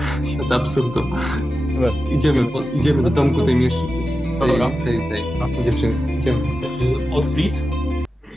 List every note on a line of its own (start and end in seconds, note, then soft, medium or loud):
0.00 0.74 D2 medium
0.00 1.32 D3 medium
0.05 1.14 C4 medium
0.23 0.58 F4 soft
0.42 0.77 C5 medium
0.59 0.95 F4 medium
0.78 1.86 C5 medium
0.96 1.34 C2 medium
0.96 1.68 F4 medium
1.15 1.50 C4 medium
1.33 2.38 D2 medium
1.33 2.78 D3 medium
1.51 2.59 C4 medium
1.69 2.04 F4 medium
1.87 2.23 C5 medium
2.06 2.41 F4 medium
2.24 2.86 C5 medium
2.42 2.86 F4 medium
2.60 2.86 C4 medium
2.78 3.85 E2 loud
2.78 4.23 E3 medium
2.97 4.06 D4 soft
3.15 3.51 E4 soft
3.33 3.69 B4 medium
3.52 3.87 E4 medium
3.70 4.79 B4 medium
3.88 4.58 B1 medium
3.88 4.60 E4 medium
4.06 4.43 D4 medium
4.25 5.71 E3 medium
4.43 5.53 D4 soft
4.61 4.96 D2 medium
4.61 4.97 E4 medium
4.80 5.15 B4 medium
4.98 5.33 E2 medium
4.98 5.34 E4 medium
5.16 5.79 B4 medium
5.34 5.69 C2 medium
5.34 5.79 E4 medium
5.53 5.90 D4 medium
5.71 6.59 D2 loud
5.71 7.17 D3 medium
5.90 6.98 C4 soft
6.08 6.43 F4 medium
6.26 6.61 C5 medium
6.44 6.80 F4 medium
6.62 7.71 C5 medium
6.81 7.19 C2 medium
6.81 7.52 F4 medium
6.99 7.34 C4 medium
7.17 8.05 D2 loud
7.17 8.05 D3 medium
7.35 8.05 C4 medium
7.53 7.89 F4 medium
7.72 8.05 C5 medium
7.90 8.05 F4 medium